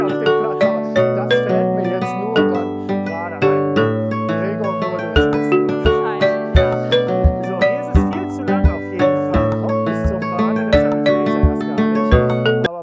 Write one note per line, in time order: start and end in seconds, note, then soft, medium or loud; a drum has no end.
0.00 1.01 D3 medium
0.00 0.24 F#4 medium
0.00 0.97 B4 medium
0.09 1.77 D4 medium
0.26 1.72 F#4 medium
0.26 0.59 A4 medium
0.61 2.61 A3 medium
0.61 0.97 D5 medium
0.96 2.41 B2 medium
0.96 1.32 C#5 medium
0.96 1.93 F#5 medium
1.31 2.39 B4 medium
1.31 1.84 D5 medium
1.49 2.41 F#3 medium
1.84 2.95 D5 medium
2.01 3.88 B3 medium
2.36 3.81 G2 medium
2.36 3.37 A4 medium
2.55 3.58 E5 medium
2.89 3.46 G3 medium
3.06 4.29 B4 medium
3.42 3.81 D3 medium
3.42 3.74 G4 medium
3.42 4.11 C#5 medium
3.76 5.21 A2 medium
3.76 4.78 A4 medium
3.76 4.79 E5 medium
4.11 4.63 C#5 medium
4.29 5.21 E3 medium
4.64 5.22 C#5 medium
4.82 6.20 A3 medium
4.99 5.92 G5 medium
5.16 6.61 D3 medium
5.16 5.52 A4 medium
5.16 calabash thump medium
5.33 6.57 B4 medium
5.33 calabash click soft
5.52 5.84 F#4 medium
5.69 7.37 D4 medium
5.85 7.32 F#4 medium
5.85 6.22 A4 medium
5.85 calabash thump medium
6.20 8.21 A3 medium
6.20 7.14 G4 medium
6.20 6.57 D5 medium
6.20 calabash click soft
6.55 8.00 B2 medium
6.55 6.89 C#5 medium
6.55 7.52 F#5 medium
6.55 calabash thump medium
6.73 calabash click medium
6.90 7.57 B4 medium
6.90 7.43 D5 medium
6.90 calabash click soft
7.07 8.00 F#3 medium
7.07 calabash click soft
7.24 calabash thump medium
7.43 8.54 D5 medium
7.60 9.47 B3 medium
7.60 9.05 D5 loud
7.60 calabash click soft
7.95 9.40 G2 medium
7.95 calabash thump medium
7.95 calabash click soft
8.13 9.16 E5 medium
8.13 calabash click soft
8.30 calabash click soft
8.48 9.05 G3 medium
8.48 calabash click soft
8.64 9.88 B4 medium
8.64 calabash thump medium
8.99 9.40 D3 medium
8.99 9.68 C#5 medium
8.99 10.36 C#5 medium
8.99 calabash click soft
9.17 calabash click soft
9.34 10.79 A2 medium
9.34 10.37 E5 medium
9.34 calabash thump medium
9.52 calabash click soft
9.69 10.21 C#5 medium
9.69 calabash click soft
9.86 10.79 E3 medium
10.04 calabash thump medium
10.04 calabash click soft
10.22 10.80 C#5 medium
10.22 calabash click soft
10.39 11.26 A3 medium
10.39 calabash click soft
10.56 11.14 G5 medium
10.73 12.17 D3 medium
10.73 11.60 A4 medium
10.73 11.05 D5 loud
10.73 calabash thump medium
10.92 calabash click soft
11.06 12.55 F#4 medium
11.06 12.14 D5 loud
11.26 11.77 A3 medium
11.43 calabash thump medium
11.61 12.66 A4 medium
11.61 calabash click soft
11.78 12.66 A3 medium
11.78 calabash click soft
11.95 12.66 C#5 medium
12.12 12.66 B2 medium
12.12 12.48 B4 medium
12.12 calabash thump medium
12.12 calabash click soft
12.29 12.66 F#5 medium
12.29 calabash click soft
12.46 12.63 A4 medium